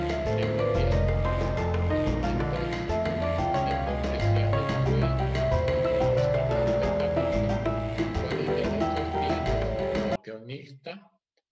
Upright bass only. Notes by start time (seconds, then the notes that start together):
Already playing: D2
0.25 A1
0.75 F1
1.57 F2
1.90 C2
2.06 A#1
2.88 F2
3.38 C#2
4.19 G#1
4.52 A#1
4.69 C2
5.52 E2
6.01 B1
6.84 E2
7.32 A1
8.15 E2
8.64 E2
9.46 A1
9.79 C#2
9.95 D2